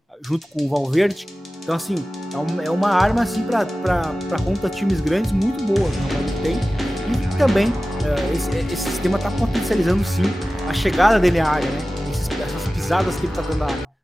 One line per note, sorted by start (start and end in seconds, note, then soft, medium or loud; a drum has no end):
0.24 5.72 F#3 medium
0.24 5.72 C#4 medium
0.24 11.28 C#4 medium
0.24 5.72 F#4 medium
0.24 5.72 A4 medium
0.24 closed hi-hat medium
0.33 closed hi-hat soft
0.42 closed hi-hat medium
0.59 11.83 A4 medium
0.59 closed hi-hat medium
0.76 closed hi-hat medium
0.84 11.28 F#5 medium
0.84 closed hi-hat soft
0.93 closed hi-hat medium
1.11 closed hi-hat medium
1.28 closed hi-hat medium
1.45 closed hi-hat medium
1.54 closed hi-hat soft
1.62 closed hi-hat medium
1.71 closed hi-hat soft
1.80 closed hi-hat medium
1.97 closed hi-hat medium
2.14 closed hi-hat medium
2.23 closed hi-hat soft
2.31 closed hi-hat medium
2.49 closed hi-hat medium
2.66 closed hi-hat medium
2.83 closed hi-hat medium
2.92 closed hi-hat soft
3.00 kick loud
3.00 closed hi-hat medium
3.09 closed hi-hat soft
3.17 closed hi-hat medium
3.35 closed hi-hat medium
3.52 closed hi-hat medium
3.61 closed hi-hat soft
3.69 closed hi-hat medium
3.86 kick loud
3.86 closed hi-hat medium
4.04 closed hi-hat medium
4.21 closed hi-hat medium
4.30 closed hi-hat soft
4.38 kick loud
4.38 closed hi-hat medium
4.47 closed hi-hat soft
4.55 closed hi-hat medium
4.73 closed hi-hat medium
4.90 kick medium
4.90 closed hi-hat medium
4.99 closed hi-hat soft
5.07 closed hi-hat medium
5.24 kick loud
5.24 closed hi-hat medium
5.42 closed hi-hat medium
5.59 closed hi-hat medium
5.67 closed hi-hat soft
5.76 7.13 F#1 medium
5.76 11.24 F#3 medium
5.76 11.24 C#4 medium
5.76 11.24 F#4 medium
5.76 13.85 A4 medium
5.76 kick loud
5.76 closed hi-hat loud
5.76 crash loud
5.76 impact medium
5.85 closed hi-hat soft
5.85 shaker soft
5.93 closed hi-hat medium
5.93 shaker medium
6.02 closed hi-hat soft
6.11 snare loud
6.11 closed hi-hat loud
6.19 shaker soft
6.28 closed hi-hat medium
6.28 shaker medium
6.36 closed hi-hat soft
6.45 closed hi-hat loud
6.54 shaker soft
6.62 kick loud
6.62 closed hi-hat medium
6.62 shaker medium
6.80 snare loud
6.80 closed hi-hat loud
6.88 shaker soft
6.97 closed hi-hat medium
6.97 shaker medium
7.14 7.47 F#2 loud
7.14 kick loud
7.14 closed hi-hat medium
7.23 closed hi-hat soft
7.23 shaker soft
7.31 closed hi-hat medium
7.31 shaker medium
7.40 closed hi-hat soft
7.48 7.99 F#1 loud
7.48 snare loud
7.48 closed hi-hat loud
7.57 shaker soft
7.66 kick medium
7.66 closed hi-hat medium
7.66 shaker medium
7.74 closed hi-hat soft
7.83 closed hi-hat loud
7.92 shaker soft
8.00 8.51 A1 loud
8.00 kick loud
8.00 closed hi-hat medium
8.00 shaker medium
8.18 snare loud
8.18 closed hi-hat loud
8.26 shaker soft
8.35 closed hi-hat medium
8.35 shaker medium
8.52 9.89 F#1 loud
8.52 kick loud
8.52 closed hi-hat loud
8.61 closed hi-hat soft
8.61 shaker soft
8.69 closed hi-hat medium
8.69 shaker medium
8.78 closed hi-hat soft
8.86 snare loud
8.86 closed hi-hat loud
8.95 shaker soft
9.04 closed hi-hat medium
9.04 shaker medium
9.12 closed hi-hat soft
9.21 closed hi-hat medium
9.30 shaker soft
9.38 kick loud
9.38 closed hi-hat medium
9.38 shaker medium
9.55 snare loud
9.55 closed hi-hat medium
9.64 shaker soft
9.73 closed hi-hat medium
9.73 shaker medium
9.90 10.23 F#2 loud
9.90 kick loud
9.90 closed hi-hat medium
9.98 closed hi-hat soft
9.98 shaker soft
10.07 closed hi-hat medium
10.07 shaker medium
10.16 closed hi-hat soft
10.24 snare loud
10.24 closed hi-hat loud
10.33 shaker soft
10.42 10.92 F#1 loud
10.42 kick medium
10.42 closed hi-hat medium
10.42 shaker medium
10.50 closed hi-hat soft
10.59 closed hi-hat medium
10.67 shaker soft
10.76 kick loud
10.76 closed hi-hat medium
10.76 shaker medium
10.93 11.26 E1 loud
10.93 snare loud
10.93 closed hi-hat medium
11.02 shaker soft
11.11 closed hi-hat medium
11.11 shaker medium
11.28 12.64 G1 medium
11.28 13.85 G3 medium
11.28 13.85 D4 medium
11.28 13.85 B4 medium
11.28 kick loud
11.28 closed hi-hat medium
11.36 closed hi-hat soft
11.36 shaker soft
11.45 closed hi-hat medium
11.45 shaker medium
11.54 closed hi-hat soft
11.62 snare loud
11.62 closed hi-hat medium
11.71 shaker soft
11.79 13.85 B4 medium
11.79 closed hi-hat medium
11.79 shaker medium
11.88 closed hi-hat soft
11.97 closed hi-hat medium
12.05 shaker soft
12.14 kick loud
12.14 closed hi-hat medium
12.14 shaker medium
12.31 13.85 G5 medium
12.31 snare loud
12.31 closed hi-hat medium
12.40 shaker soft
12.49 closed hi-hat medium
12.49 shaker medium
12.66 12.99 G2 loud
12.66 kick loud
12.66 closed hi-hat medium
12.74 closed hi-hat soft
12.74 shaker soft
12.83 closed hi-hat medium
12.83 shaker medium
12.92 closed hi-hat soft
13.00 13.51 G1 loud
13.00 snare loud
13.00 closed hi-hat medium
13.09 shaker soft
13.17 kick medium
13.17 closed hi-hat medium
13.17 shaker medium
13.26 closed hi-hat soft
13.35 closed hi-hat medium
13.43 shaker soft
13.52 13.85 B1 loud
13.52 kick loud
13.52 closed hi-hat medium
13.52 shaker medium
13.69 snare loud
13.69 closed hi-hat medium
13.78 shaker soft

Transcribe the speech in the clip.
Junto com o Valverde. Então, assim, é uma, é uma arma assim para contra times grandes muito boa que o Real Madrid tem. E também uh, esse, esse sistema está potencializando sim a chegada dele à área, né? Esses, essas pisadas que ele está dando à área.